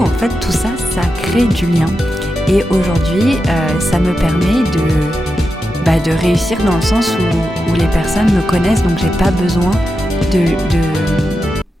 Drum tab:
HH |xxxxxxxxxxxxxxxx|xxxxxxxxxxxxxxxx|xxxxxxxxxxxxxxxx|xxxxxxxxxxxxxxxx|
SD |----o-------o---|----o-------o---|----o-------o---|----o-------o---|
BD |o---o---o---o---|o---o---o---o---|o---o---o---o---|o---o---o---o---|

HH |xxxxxxxxxxxxxxxx|xxxxxxxxxxxxxxxx|
SD |----o-------o---|----o-------o---|
BD |o---o---o---o---|o---o---o---o---|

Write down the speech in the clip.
en fait, tout ça, ça crée du lien. Et aujourd'hui, ça me permet de, bah, de réussir dans le sens où, où les personnes me connaissent, donc j'ai pas besoin de, de,